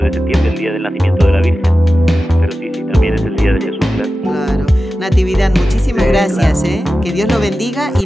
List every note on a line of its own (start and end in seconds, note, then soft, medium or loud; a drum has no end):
0.00 1.18 D3 medium
0.00 1.12 F#3 medium
0.00 1.18 C4 medium
0.00 1.12 D4 medium
0.00 1.13 E4 medium
0.00 1.18 E4 medium
0.00 1.17 F#4 medium
0.00 1.13 C5 loud
0.12 0.29 D2 soft
0.12 closed hi-hat soft
0.33 0.50 D2 medium
0.33 snare loud
0.33 closed hi-hat medium
0.56 closed hi-hat soft
1.00 1.15 F#2 medium
1.00 closed hi-hat soft
1.19 1.53 E2 medium
1.19 2.93 E3 medium
1.19 2.85 G3 medium
1.19 2.93 B3 medium
1.19 2.86 D4 medium
1.19 2.93 D4 medium
1.19 2.86 E4 medium
1.19 4.22 G4 medium
1.19 2.87 B4 medium
1.19 kick loud
1.19 closed hi-hat medium
1.44 closed hi-hat soft
1.64 2.20 E2 loud
1.64 closed hi-hat medium
1.87 closed hi-hat soft
2.08 snare loud
2.08 closed hi-hat medium
2.29 2.45 E2 loud
2.29 closed hi-hat soft
2.51 closed hi-hat medium
2.74 closed hi-hat soft
2.93 3.27 A1 loud
2.93 4.16 G3 medium
2.93 4.24 A3 medium
2.93 4.16 C4 medium
2.93 4.24 C4 medium
2.93 4.17 E4 medium
2.93 4.17 A4 medium
2.93 kick loud
2.93 closed hi-hat medium
3.17 closed hi-hat soft
3.38 3.55 A1 loud
3.38 closed hi-hat medium
3.61 closed hi-hat soft
3.81 3.98 A1 medium
3.81 snare loud
3.81 closed hi-hat medium
4.04 closed hi-hat soft
4.23 5.90 G3 medium
4.23 5.97 G3 medium
4.23 5.90 B3 medium
4.23 8.01 F#4 medium
4.23 5.91 F#4 medium
4.23 5.97 A4 medium
4.23 5.91 A4 medium
4.23 5.97 B4 medium
4.48 4.63 G1 medium
4.48 closed hi-hat soft
4.68 kick loud
4.68 closed hi-hat medium
4.91 closed hi-hat soft
5.12 kick loud
5.12 closed hi-hat medium
5.34 5.90 G1 medium
5.34 closed hi-hat soft
5.56 snare loud
5.56 closed hi-hat medium
5.78 closed hi-hat soft
5.97 6.15 D1 medium
5.97 8.01 D3 medium
5.97 8.01 F#3 medium
5.97 8.01 C4 medium
5.97 8.01 D4 medium
5.97 8.01 E4 medium
5.97 8.01 C5 loud
5.97 closed hi-hat medium
6.22 closed hi-hat soft
6.42 6.75 D2 loud
6.42 kick loud
6.42 closed hi-hat medium
6.65 closed hi-hat soft
6.85 7.02 D2 loud
6.85 closed hi-hat medium
7.08 7.25 D2 soft
7.08 closed hi-hat soft
7.29 7.46 D2 medium
7.29 snare loud
7.29 closed hi-hat loud
7.52 closed hi-hat soft
7.73 closed hi-hat soft
7.95 8.01 F#2 medium
7.95 closed hi-hat soft